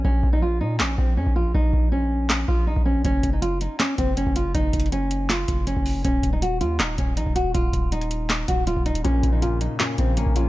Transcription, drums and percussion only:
0.05 kick loud
0.23 kick medium
0.80 snare loud
0.80 clap medium
0.98 kick loud
1.26 kick medium
1.55 kick loud
1.73 kick medium
2.30 snare loud
2.30 clap medium
2.48 kick loud
2.76 kick medium
3.05 kick loud
3.05 closed hi-hat medium
3.23 kick medium
3.23 closed hi-hat medium
3.42 closed hi-hat medium
3.61 closed hi-hat medium
3.80 snare loud
3.80 clap medium
3.80 closed hi-hat medium
3.98 kick loud
3.98 closed hi-hat medium
4.17 closed hi-hat medium
4.26 kick medium
4.36 closed hi-hat medium
4.55 kick loud
4.55 closed hi-hat medium
4.73 kick medium
4.73 closed hi-hat medium
4.80 closed hi-hat medium
4.86 closed hi-hat soft
4.92 closed hi-hat medium
5.11 closed hi-hat medium
5.30 snare loud
5.30 clap medium
5.30 closed hi-hat medium
5.48 kick loud
5.48 closed hi-hat medium
5.67 closed hi-hat medium
5.76 kick medium
5.86 open hi-hat medium
6.05 kick loud
6.05 closed hi-hat medium
6.23 kick loud
6.23 closed hi-hat medium
6.42 closed hi-hat medium
6.61 closed hi-hat medium
6.79 snare loud
6.79 clap medium
6.79 closed hi-hat medium
6.98 kick loud
6.98 closed hi-hat medium
7.17 closed hi-hat medium
7.26 kick medium
7.36 closed hi-hat medium
7.55 kick loud
7.55 closed hi-hat medium
7.73 kick medium
7.73 closed hi-hat medium
7.92 closed hi-hat medium
8.01 closed hi-hat soft
8.11 closed hi-hat medium
8.30 snare loud
8.30 clap medium
8.30 closed hi-hat medium
8.48 kick loud
8.48 closed hi-hat medium
8.67 closed hi-hat medium
8.76 kick medium
8.86 closed hi-hat soft
8.86 open hi-hat medium
8.95 closed hi-hat medium
9.05 kick loud
9.05 closed hi-hat medium
9.23 kick medium
9.23 closed hi-hat medium
9.42 closed hi-hat medium
9.61 closed hi-hat medium
9.80 snare loud
9.80 clap medium
9.80 closed hi-hat medium
9.98 kick loud
9.98 closed hi-hat medium
10.17 closed hi-hat medium
10.26 kick medium
10.36 closed hi-hat medium

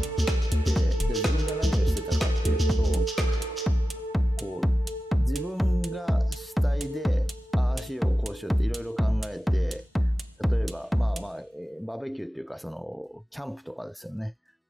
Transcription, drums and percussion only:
0.03 closed hi-hat medium
0.18 shekere medium
0.27 kick loud
0.27 snare medium
0.27 shekere medium
0.42 shekere soft
0.52 closed hi-hat medium
0.66 shekere medium
0.76 kick loud
0.76 shekere medium
0.91 shekere soft
1.00 closed hi-hat loud
1.15 shekere medium
1.24 kick loud
1.24 snare medium
1.24 shekere medium
1.39 shekere soft
1.48 closed hi-hat medium
1.63 shekere medium
1.73 kick loud
1.73 shekere medium
1.87 shekere soft
1.97 closed hi-hat medium
2.11 shekere medium
2.21 kick loud
2.21 snare medium
2.21 shekere medium
2.35 shekere soft
2.45 closed hi-hat medium
2.60 shekere medium
2.69 kick loud
2.69 shekere medium
2.84 shekere soft
2.94 closed hi-hat medium
3.07 shekere medium
3.18 kick loud
3.18 snare medium
3.18 shekere medium
3.32 shekere soft
3.42 closed hi-hat medium
3.57 shekere medium
3.66 kick loud
3.90 closed hi-hat medium
4.15 kick loud
4.39 closed hi-hat medium
4.63 kick loud
4.87 closed hi-hat medium
5.11 kick loud
5.36 closed hi-hat medium
5.60 kick loud
5.84 closed hi-hat medium
6.08 kick loud
6.32 closed hi-hat medium
6.57 kick loud
6.81 closed hi-hat medium
7.05 kick loud
7.29 closed hi-hat medium
7.53 kick loud
7.77 closed hi-hat medium
8.02 kick loud
8.26 closed hi-hat medium
8.50 kick loud
8.74 closed hi-hat medium
8.99 kick medium
9.23 closed hi-hat medium
9.47 kick loud
9.71 closed hi-hat medium
9.95 kick medium
10.19 closed hi-hat medium
10.44 kick loud
10.68 closed hi-hat medium
10.92 kick loud
11.16 closed hi-hat medium

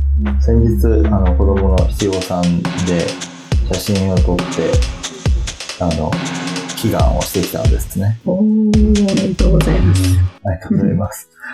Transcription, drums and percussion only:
0.26 shaker medium
1.04 shaker medium
1.26 shaker medium
1.56 shaker medium
1.78 kick loud
1.78 closed hi-hat medium
2.00 closed hi-hat medium
2.00 shaker medium
2.13 closed hi-hat medium
2.21 closed hi-hat medium
2.43 closed hi-hat medium
2.65 snare loud
2.65 closed hi-hat medium
2.78 shaker medium
2.87 shaker medium
3.00 closed hi-hat medium
3.08 closed hi-hat medium
3.21 shaker medium
3.52 kick loud
3.52 closed hi-hat medium
3.73 closed hi-hat medium
3.73 shaker medium
3.86 closed hi-hat medium
3.95 closed hi-hat medium
4.17 kick medium
4.17 closed hi-hat medium
4.39 snare loud
4.39 closed hi-hat medium
4.52 shaker medium
4.73 kick medium
4.73 closed hi-hat medium
4.73 shaker medium
4.82 closed hi-hat medium
5.04 shaker medium
5.26 kick loud
5.26 closed hi-hat medium
5.47 closed hi-hat medium
5.47 shaker medium
5.60 closed hi-hat medium
5.69 closed hi-hat medium
5.91 closed hi-hat medium
6.13 snare loud
6.13 closed hi-hat medium
6.25 shaker medium
6.34 shaker soft
6.47 closed hi-hat medium
6.56 closed hi-hat medium
6.69 shaker medium
7.00 kick loud
7.00 closed hi-hat medium
7.21 closed hi-hat medium
7.21 shaker medium
7.34 closed hi-hat medium
7.43 closed hi-hat medium
7.65 kick medium
7.65 closed hi-hat medium
8.74 kick loud
8.74 closed hi-hat medium
8.95 closed hi-hat medium
8.95 shaker medium
9.08 closed hi-hat medium
9.17 closed hi-hat medium
9.39 closed hi-hat medium
9.61 snare loud
9.61 closed hi-hat medium
9.95 closed hi-hat medium
10.04 closed hi-hat medium

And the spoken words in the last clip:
先日、あの、子供の七五三で写真を撮って、あの、祈願をしてきたんですね。おー、おめでとうございます。ありがとうございます。